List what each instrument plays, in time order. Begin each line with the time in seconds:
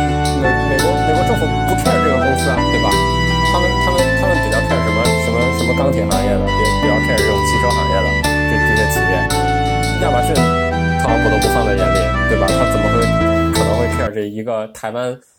Already playing: fingered electric bass D2, grand piano D2 D3 F#3 D4 A4 D5, steel-string acoustic guitar D3 A4, upright piano D4
0.07 twelve-string acoustic guitar D3 A3 D4 F#4, grand piano F#3 D4 A4 D5, steel-string acoustic guitar F#4, accordion F#5
0.24 twelve-string acoustic guitar A3 D4 F#4, tambourine
0.43 fingered electric bass A1, grand piano F#3 D4 A4 E5, steel-string acoustic guitar D4, upright piano F#4, accordion A5
0.60 twelve-string acoustic guitar A3 D4 F#4
0.78 fingered electric bass A1, steel-string acoustic guitar B2, twelve-string acoustic guitar D3 A3 D4 F#4, grand piano F#3 D4 A4 C5, upright piano A4, accordion F#5, tambourine
0.97 tambourine
1.13 steel-string acoustic guitar C3, twelve-string acoustic guitar D3 A3 D4 F#4, grand piano F#3 D4 A4 D5, tambourine
1.31 twelve-string acoustic guitar A3 D4 F#4
1.49 steel-string acoustic guitar D3, grand piano F#3 D4 A4 D5
1.67 twelve-string acoustic guitar A3 D4 F#4
1.84 twelve-string acoustic guitar E2 B2 E3 G3 B3 E4, fingered electric bass E2, grand piano E2 E3 G3 E4 B4 E5, steel-string acoustic guitar E3 B4, upright piano B3, accordion E5, tambourine
2.19 twelve-string acoustic guitar E3 G3 E4, grand piano G3 E4 B4 D5, steel-string acoustic guitar G4, accordion G5
2.37 twelve-string acoustic guitar E3 G3 B3 E4, tambourine
2.56 fingered electric bass B1, grand piano G3 E4 B4 E5, steel-string acoustic guitar B3, upright piano D4, accordion B5
2.73 twelve-string acoustic guitar E3 G3 B3 E4
2.90 fingered electric bass B1, twelve-string acoustic guitar E2 B2 E3 G3 B3 E4, grand piano G3 E4 B4 E5, upright piano G4, steel-string acoustic guitar B4, tambourine
3.10 tambourine
3.26 twelve-string acoustic guitar E3 G3 B3 E4, grand piano G3 E4, steel-string acoustic guitar G4, tambourine
3.30 grand piano B4 G5
3.43 twelve-string acoustic guitar E3 G3 B3 E4, tambourine
3.63 grand piano G3 E4 B4 F#5, steel-string acoustic guitar B4
3.80 twelve-string acoustic guitar E3 G3 B3 E4
3.97 fingered electric bass A1, grand piano A1 A2 A3 E4 C5, twelve-string acoustic guitar A2 E3 A3 C4 E4, steel-string acoustic guitar A2 C5, upright piano C4, accordion A5, tambourine
4.01 grand piano E5
4.33 twelve-string acoustic guitar E3 A3 C4 E4, grand piano A3 E4 C5 E5, steel-string acoustic guitar C5, accordion A5, tambourine
4.51 twelve-string acoustic guitar A3 C4 E4, tambourine
4.69 fingered electric bass E2, grand piano A3 E4 C5 D5, steel-string acoustic guitar E4, upright piano E4, accordion C6, tambourine
4.86 twelve-string acoustic guitar A3 C4 E4, tambourine
5.04 fingered electric bass E2, twelve-string acoustic guitar A2 E3 A3 C4 E4, grand piano A3 E4 C5 E5, upright piano A4, steel-string acoustic guitar C5, accordion C6, tambourine
5.23 tambourine
5.38 twelve-string acoustic guitar E3 A3 C4 E4, grand piano A3 E4, steel-string acoustic guitar C5, tambourine
5.42 grand piano C5 F#5
5.57 twelve-string acoustic guitar A3 C4 E4, tambourine
5.76 grand piano A3 E4 C5 E5, steel-string acoustic guitar C5
5.93 twelve-string acoustic guitar A3 C4 E4
6.11 fingered electric bass G1, grand piano G1 G2 G3 D4 B4 D5, twelve-string acoustic guitar G2 D3 G3 B3 D4 G4, steel-string acoustic guitar G2 B4, upright piano B3, tambourine
6.47 twelve-string acoustic guitar G3 B3 D4 G4, grand piano G3 D4 B4 E5, steel-string acoustic guitar D4, accordion B5
6.65 twelve-string acoustic guitar G3 B3 D4 G4, tambourine
6.82 fingered electric bass D2, grand piano G3 D4 B4 D5, steel-string acoustic guitar B3, upright piano D4
7.00 twelve-string acoustic guitar G3 B3 D4 G4
7.17 fingered electric bass D2, twelve-string acoustic guitar G2 D3 G3 B3 D4 G4, grand piano G3 D4 B4 E5, upright piano G4, steel-string acoustic guitar B4, accordion B5, tambourine
7.35 tambourine
7.52 twelve-string acoustic guitar G3 B3 D4 G4, grand piano G3 D4 B4 D5, steel-string acoustic guitar D4, tambourine
7.70 twelve-string acoustic guitar G3 B3 D4 G4, tambourine
7.90 grand piano G3 D4 B4 E5, steel-string acoustic guitar B4
8.05 twelve-string acoustic guitar G3 B3 D4 G4
8.23 fingered electric bass D2, grand piano D2 D3 F#3 D4 A4 D5, twelve-string acoustic guitar D3 A3 D4 F#4, steel-string acoustic guitar D3 A4, upright piano D4, accordion A5, tambourine
8.59 twelve-string acoustic guitar D3 A3 D4 F#4, grand piano F#3 D4 A4 D5, steel-string acoustic guitar F#4
8.76 twelve-string acoustic guitar A3 D4 F#4, tambourine
8.95 fingered electric bass A1, grand piano F#3 D4 A4 D5, steel-string acoustic guitar D4, upright piano F#4
9.12 twelve-string acoustic guitar A3 D4 F#4
9.30 fingered electric bass A1, twelve-string acoustic guitar D3 A3 D4 F#4, grand piano F#3 D4 A4 C5, upright piano A4, steel-string acoustic guitar A4, accordion F#5, tambourine
9.48 tambourine
9.65 twelve-string acoustic guitar D3 A3 D4 F#4, grand piano F#3 D4 A4 D5, steel-string acoustic guitar F#4, tambourine
9.83 twelve-string acoustic guitar A3 D4 F#4, tambourine
10.01 grand piano F#3 D4 A4 D5, steel-string acoustic guitar A4
10.18 twelve-string acoustic guitar A3 D4 F#4
10.35 twelve-string acoustic guitar E2 B2 E3 G3 B3 E4, fingered electric bass E2, grand piano E2 E3 G3 E4 B4 E5, steel-string acoustic guitar E3 B4, upright piano B3, accordion E5, tambourine
10.71 twelve-string acoustic guitar E3 G3 B3 E4, grand piano G3 E4 B4 G5, accordion G5
10.88 twelve-string acoustic guitar E3 G3 B3 E4
11.07 fingered electric bass B1, grand piano G3 E4 B4 E5, steel-string acoustic guitar B3, upright piano D4, accordion G5
11.24 twelve-string acoustic guitar E3 G3 B3 E4
11.42 fingered electric bass B1, twelve-string acoustic guitar E2 B2 E3 G3 B3 E4, steel-string acoustic guitar E3, grand piano G3 E4 B4 E5, upright piano G4, tambourine
11.60 tambourine
11.77 twelve-string acoustic guitar E3 G3 B3 E4, grand piano G3 E4 B4 E5, accordion E5, tambourine
11.95 twelve-string acoustic guitar E3 G3 B3 E4, tambourine
12.14 steel-string acoustic guitar G3, grand piano G3 E4 B4 E5, accordion D5
12.30 twelve-string acoustic guitar E3 G3 B3 E4
12.48 fingered electric bass A1, grand piano A1 A2 A3 E4 C5 E5, twelve-string acoustic guitar A2 E3 A3 C4 E4, steel-string acoustic guitar A2 C5, upright piano C4, accordion E5, tambourine
12.66 tambourine
12.83 twelve-string acoustic guitar E3 A3 C4 E4, grand piano A3 E4 C5 E5, steel-string acoustic guitar C5
13.01 twelve-string acoustic guitar A3 C4 E4, tambourine
13.19 fingered electric bass E2, grand piano A3 E4 C5 E5, steel-string acoustic guitar E4, upright piano E4
13.36 twelve-string acoustic guitar A3 C4 E4
13.54 fingered electric bass E2, twelve-string acoustic guitar A2 E3 A3 C4 E4, steel-string acoustic guitar C3, grand piano A3 E4 C5 E5, upright piano A4, accordion E5, tambourine
13.73 tambourine
13.89 steel-string acoustic guitar B2, twelve-string acoustic guitar E3 A3 C4 E4, grand piano A3 E4 C5 E5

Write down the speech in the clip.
美美国美国政府不 care 这个公司啊，对吧？他们他们他们比较 care 什么什么什么钢铁行业的，别比较 care 这种汽车行业的 这这些企业。亚马逊特朗普都不放在眼里，对吧？他怎么会 可能会 care 这一个台湾